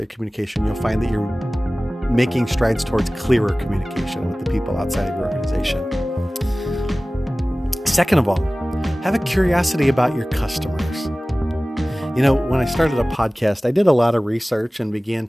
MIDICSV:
0, 0, Header, 1, 6, 480
1, 0, Start_track
1, 0, Key_signature, -4, "minor"
1, 0, Tempo, 487805
1, 551, Time_signature, 4, 2, 24, 8
1, 12942, End_track
2, 0, Start_track
2, 0, Title_t, "Soft synth lead"
2, 0, Program_c, 0, 80
2, 4389, Note_on_c, 0, 70, 101
2, 4632, Note_on_c, 0, 72, 94
2, 4646, Note_off_c, 0, 70, 0
2, 4869, Note_on_c, 0, 77, 108
2, 4884, Note_off_c, 0, 72, 0
2, 5107, Note_on_c, 0, 75, 110
2, 5122, Note_off_c, 0, 77, 0
2, 5583, Note_on_c, 0, 73, 99
2, 5598, Note_off_c, 0, 75, 0
2, 5825, Note_on_c, 0, 72, 99
2, 5840, Note_off_c, 0, 73, 0
2, 6305, Note_on_c, 0, 68, 96
2, 6320, Note_off_c, 0, 72, 0
2, 6543, Note_off_c, 0, 68, 0
2, 6549, Note_on_c, 0, 68, 82
2, 6996, Note_off_c, 0, 68, 0
2, 12073, Note_on_c, 0, 75, 102
2, 12312, Note_on_c, 0, 77, 98
2, 12326, Note_off_c, 0, 75, 0
2, 12545, Note_off_c, 0, 77, 0
2, 12551, Note_on_c, 0, 82, 106
2, 12789, Note_on_c, 0, 80, 114
2, 12804, Note_off_c, 0, 82, 0
2, 12942, Note_off_c, 0, 80, 0
2, 12942, End_track
3, 0, Start_track
3, 0, Title_t, "Analog polysynth"
3, 0, Program_c, 1, 90
3, 550, Note_on_c, 1, 60, 74
3, 550, Note_on_c, 1, 65, 68
3, 550, Note_on_c, 1, 68, 83
3, 4351, Note_off_c, 1, 60, 0
3, 4351, Note_off_c, 1, 65, 0
3, 4351, Note_off_c, 1, 68, 0
3, 4390, Note_on_c, 1, 65, 60
3, 4391, Note_on_c, 1, 60, 65
3, 4391, Note_on_c, 1, 68, 70
3, 8191, Note_off_c, 1, 60, 0
3, 8191, Note_off_c, 1, 65, 0
3, 8191, Note_off_c, 1, 68, 0
3, 8228, Note_on_c, 1, 67, 87
3, 8229, Note_on_c, 1, 58, 77
3, 8230, Note_on_c, 1, 63, 74
3, 12030, Note_off_c, 1, 58, 0
3, 12030, Note_off_c, 1, 67, 0
3, 12031, Note_off_c, 1, 63, 0
3, 12071, Note_on_c, 1, 65, 60
3, 12072, Note_on_c, 1, 60, 67
3, 12072, Note_on_c, 1, 68, 72
3, 12942, Note_off_c, 1, 60, 0
3, 12942, Note_off_c, 1, 65, 0
3, 12942, Note_off_c, 1, 68, 0
3, 12942, End_track
4, 0, Start_track
4, 0, Title_t, "Synth pluck"
4, 0, Program_c, 2, 84
4, 550, Note_on_c, 2, 77, 95
4, 621, Note_off_c, 2, 77, 0
4, 670, Note_on_c, 2, 60, 72
4, 742, Note_off_c, 2, 60, 0
4, 792, Note_on_c, 2, 53, 73
4, 863, Note_off_c, 2, 53, 0
4, 911, Note_on_c, 2, 77, 76
4, 983, Note_off_c, 2, 77, 0
4, 1031, Note_on_c, 2, 60, 84
4, 1102, Note_off_c, 2, 60, 0
4, 1150, Note_on_c, 2, 53, 69
4, 1221, Note_off_c, 2, 53, 0
4, 1269, Note_on_c, 2, 77, 81
4, 1341, Note_off_c, 2, 77, 0
4, 1510, Note_on_c, 2, 53, 82
4, 1582, Note_off_c, 2, 53, 0
4, 1631, Note_on_c, 2, 77, 78
4, 1702, Note_off_c, 2, 77, 0
4, 1750, Note_on_c, 2, 60, 75
4, 1822, Note_off_c, 2, 60, 0
4, 1869, Note_on_c, 2, 53, 71
4, 1941, Note_off_c, 2, 53, 0
4, 1988, Note_on_c, 2, 77, 91
4, 2060, Note_off_c, 2, 77, 0
4, 2109, Note_on_c, 2, 60, 70
4, 2181, Note_off_c, 2, 60, 0
4, 2228, Note_on_c, 2, 53, 75
4, 2300, Note_off_c, 2, 53, 0
4, 2348, Note_on_c, 2, 77, 79
4, 2420, Note_off_c, 2, 77, 0
4, 2468, Note_on_c, 2, 60, 92
4, 2541, Note_off_c, 2, 60, 0
4, 2708, Note_on_c, 2, 77, 78
4, 2781, Note_off_c, 2, 77, 0
4, 2949, Note_on_c, 2, 53, 83
4, 3021, Note_off_c, 2, 53, 0
4, 3070, Note_on_c, 2, 77, 75
4, 3141, Note_off_c, 2, 77, 0
4, 3191, Note_on_c, 2, 60, 76
4, 3262, Note_off_c, 2, 60, 0
4, 3311, Note_on_c, 2, 53, 69
4, 3382, Note_off_c, 2, 53, 0
4, 3430, Note_on_c, 2, 77, 90
4, 3501, Note_off_c, 2, 77, 0
4, 3551, Note_on_c, 2, 60, 74
4, 3622, Note_off_c, 2, 60, 0
4, 3671, Note_on_c, 2, 53, 71
4, 3742, Note_off_c, 2, 53, 0
4, 3791, Note_on_c, 2, 77, 77
4, 3862, Note_off_c, 2, 77, 0
4, 3909, Note_on_c, 2, 60, 85
4, 3981, Note_off_c, 2, 60, 0
4, 4030, Note_on_c, 2, 53, 69
4, 4102, Note_off_c, 2, 53, 0
4, 4270, Note_on_c, 2, 60, 72
4, 4341, Note_off_c, 2, 60, 0
4, 12942, End_track
5, 0, Start_track
5, 0, Title_t, "Analog synth bass"
5, 0, Program_c, 3, 38
5, 551, Note_on_c, 3, 29, 107
5, 643, Note_off_c, 3, 29, 0
5, 789, Note_on_c, 3, 29, 92
5, 882, Note_off_c, 3, 29, 0
5, 910, Note_on_c, 3, 29, 97
5, 1003, Note_off_c, 3, 29, 0
5, 1031, Note_on_c, 3, 29, 98
5, 1123, Note_off_c, 3, 29, 0
5, 1271, Note_on_c, 3, 29, 97
5, 1363, Note_off_c, 3, 29, 0
5, 1629, Note_on_c, 3, 29, 97
5, 1722, Note_off_c, 3, 29, 0
5, 1750, Note_on_c, 3, 29, 94
5, 1842, Note_off_c, 3, 29, 0
5, 1990, Note_on_c, 3, 29, 99
5, 2082, Note_off_c, 3, 29, 0
5, 2230, Note_on_c, 3, 41, 103
5, 2322, Note_off_c, 3, 41, 0
5, 2470, Note_on_c, 3, 29, 103
5, 2562, Note_off_c, 3, 29, 0
5, 2711, Note_on_c, 3, 29, 96
5, 2803, Note_off_c, 3, 29, 0
5, 2829, Note_on_c, 3, 29, 97
5, 2922, Note_off_c, 3, 29, 0
5, 2950, Note_on_c, 3, 29, 97
5, 3042, Note_off_c, 3, 29, 0
5, 3190, Note_on_c, 3, 29, 101
5, 3283, Note_off_c, 3, 29, 0
5, 3550, Note_on_c, 3, 29, 99
5, 3642, Note_off_c, 3, 29, 0
5, 3670, Note_on_c, 3, 29, 101
5, 3762, Note_off_c, 3, 29, 0
5, 3910, Note_on_c, 3, 29, 97
5, 4002, Note_off_c, 3, 29, 0
5, 4150, Note_on_c, 3, 41, 99
5, 4242, Note_off_c, 3, 41, 0
5, 4390, Note_on_c, 3, 29, 105
5, 4482, Note_off_c, 3, 29, 0
5, 4629, Note_on_c, 3, 29, 93
5, 4721, Note_off_c, 3, 29, 0
5, 4749, Note_on_c, 3, 29, 97
5, 4841, Note_off_c, 3, 29, 0
5, 4871, Note_on_c, 3, 29, 98
5, 4963, Note_off_c, 3, 29, 0
5, 5110, Note_on_c, 3, 29, 99
5, 5202, Note_off_c, 3, 29, 0
5, 5471, Note_on_c, 3, 29, 102
5, 5563, Note_off_c, 3, 29, 0
5, 5590, Note_on_c, 3, 29, 94
5, 5682, Note_off_c, 3, 29, 0
5, 5830, Note_on_c, 3, 29, 99
5, 5922, Note_off_c, 3, 29, 0
5, 6070, Note_on_c, 3, 41, 102
5, 6162, Note_off_c, 3, 41, 0
5, 6310, Note_on_c, 3, 29, 106
5, 6402, Note_off_c, 3, 29, 0
5, 6549, Note_on_c, 3, 29, 102
5, 6642, Note_off_c, 3, 29, 0
5, 6670, Note_on_c, 3, 29, 93
5, 6762, Note_off_c, 3, 29, 0
5, 6791, Note_on_c, 3, 29, 103
5, 6883, Note_off_c, 3, 29, 0
5, 7029, Note_on_c, 3, 29, 97
5, 7122, Note_off_c, 3, 29, 0
5, 7390, Note_on_c, 3, 29, 94
5, 7482, Note_off_c, 3, 29, 0
5, 7510, Note_on_c, 3, 29, 93
5, 7602, Note_off_c, 3, 29, 0
5, 7750, Note_on_c, 3, 29, 98
5, 7843, Note_off_c, 3, 29, 0
5, 7990, Note_on_c, 3, 41, 95
5, 8082, Note_off_c, 3, 41, 0
5, 8231, Note_on_c, 3, 39, 99
5, 8323, Note_off_c, 3, 39, 0
5, 8471, Note_on_c, 3, 39, 97
5, 8563, Note_off_c, 3, 39, 0
5, 8589, Note_on_c, 3, 39, 95
5, 8682, Note_off_c, 3, 39, 0
5, 8711, Note_on_c, 3, 39, 100
5, 8803, Note_off_c, 3, 39, 0
5, 8950, Note_on_c, 3, 39, 107
5, 9042, Note_off_c, 3, 39, 0
5, 9312, Note_on_c, 3, 39, 93
5, 9403, Note_off_c, 3, 39, 0
5, 9431, Note_on_c, 3, 39, 97
5, 9523, Note_off_c, 3, 39, 0
5, 9671, Note_on_c, 3, 39, 93
5, 9763, Note_off_c, 3, 39, 0
5, 9911, Note_on_c, 3, 51, 99
5, 10003, Note_off_c, 3, 51, 0
5, 10150, Note_on_c, 3, 39, 109
5, 10243, Note_off_c, 3, 39, 0
5, 10392, Note_on_c, 3, 39, 97
5, 10483, Note_off_c, 3, 39, 0
5, 10512, Note_on_c, 3, 39, 94
5, 10604, Note_off_c, 3, 39, 0
5, 10633, Note_on_c, 3, 39, 102
5, 10724, Note_off_c, 3, 39, 0
5, 10872, Note_on_c, 3, 39, 91
5, 10964, Note_off_c, 3, 39, 0
5, 11233, Note_on_c, 3, 39, 99
5, 11324, Note_off_c, 3, 39, 0
5, 11352, Note_on_c, 3, 39, 98
5, 11444, Note_off_c, 3, 39, 0
5, 11591, Note_on_c, 3, 39, 103
5, 11683, Note_off_c, 3, 39, 0
5, 11831, Note_on_c, 3, 51, 96
5, 11923, Note_off_c, 3, 51, 0
5, 12071, Note_on_c, 3, 29, 108
5, 12163, Note_off_c, 3, 29, 0
5, 12311, Note_on_c, 3, 29, 92
5, 12403, Note_off_c, 3, 29, 0
5, 12432, Note_on_c, 3, 29, 100
5, 12524, Note_off_c, 3, 29, 0
5, 12551, Note_on_c, 3, 29, 97
5, 12643, Note_off_c, 3, 29, 0
5, 12792, Note_on_c, 3, 29, 99
5, 12884, Note_off_c, 3, 29, 0
5, 12942, End_track
6, 0, Start_track
6, 0, Title_t, "Drums"
6, 550, Note_on_c, 9, 36, 110
6, 648, Note_off_c, 9, 36, 0
6, 1391, Note_on_c, 9, 47, 86
6, 1489, Note_off_c, 9, 47, 0
6, 1510, Note_on_c, 9, 36, 88
6, 1609, Note_off_c, 9, 36, 0
6, 2470, Note_on_c, 9, 36, 111
6, 2568, Note_off_c, 9, 36, 0
6, 2946, Note_on_c, 9, 38, 109
6, 3044, Note_off_c, 9, 38, 0
6, 3310, Note_on_c, 9, 47, 92
6, 3409, Note_off_c, 9, 47, 0
6, 3430, Note_on_c, 9, 36, 89
6, 3528, Note_off_c, 9, 36, 0
6, 3907, Note_on_c, 9, 38, 102
6, 4005, Note_off_c, 9, 38, 0
6, 4390, Note_on_c, 9, 36, 112
6, 4488, Note_off_c, 9, 36, 0
6, 4866, Note_on_c, 9, 38, 111
6, 4965, Note_off_c, 9, 38, 0
6, 5231, Note_on_c, 9, 47, 90
6, 5329, Note_off_c, 9, 47, 0
6, 5350, Note_on_c, 9, 36, 92
6, 5449, Note_off_c, 9, 36, 0
6, 5826, Note_on_c, 9, 38, 100
6, 5925, Note_off_c, 9, 38, 0
6, 6310, Note_on_c, 9, 36, 110
6, 6408, Note_off_c, 9, 36, 0
6, 6787, Note_on_c, 9, 38, 113
6, 6886, Note_off_c, 9, 38, 0
6, 7152, Note_on_c, 9, 47, 91
6, 7250, Note_off_c, 9, 47, 0
6, 7271, Note_on_c, 9, 36, 89
6, 7369, Note_off_c, 9, 36, 0
6, 7746, Note_on_c, 9, 38, 101
6, 7845, Note_off_c, 9, 38, 0
6, 8230, Note_on_c, 9, 36, 112
6, 8329, Note_off_c, 9, 36, 0
6, 8707, Note_on_c, 9, 38, 111
6, 8805, Note_off_c, 9, 38, 0
6, 9071, Note_on_c, 9, 47, 89
6, 9169, Note_off_c, 9, 47, 0
6, 9191, Note_on_c, 9, 36, 90
6, 9290, Note_off_c, 9, 36, 0
6, 9666, Note_on_c, 9, 38, 104
6, 9765, Note_off_c, 9, 38, 0
6, 10151, Note_on_c, 9, 36, 113
6, 10249, Note_off_c, 9, 36, 0
6, 10626, Note_on_c, 9, 38, 112
6, 10725, Note_off_c, 9, 38, 0
6, 11110, Note_on_c, 9, 45, 88
6, 11112, Note_on_c, 9, 36, 90
6, 11209, Note_off_c, 9, 45, 0
6, 11210, Note_off_c, 9, 36, 0
6, 11587, Note_on_c, 9, 38, 101
6, 11686, Note_off_c, 9, 38, 0
6, 11709, Note_on_c, 9, 45, 77
6, 11807, Note_off_c, 9, 45, 0
6, 12071, Note_on_c, 9, 36, 112
6, 12170, Note_off_c, 9, 36, 0
6, 12548, Note_on_c, 9, 38, 114
6, 12646, Note_off_c, 9, 38, 0
6, 12912, Note_on_c, 9, 47, 92
6, 12942, Note_off_c, 9, 47, 0
6, 12942, End_track
0, 0, End_of_file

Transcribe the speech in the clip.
your communication, you'll find that you're making strides towards clearer communication with the people outside of your organization. Second of all, have a curiosity about your customers. You know, when I started a podcast, I did a lot of research and began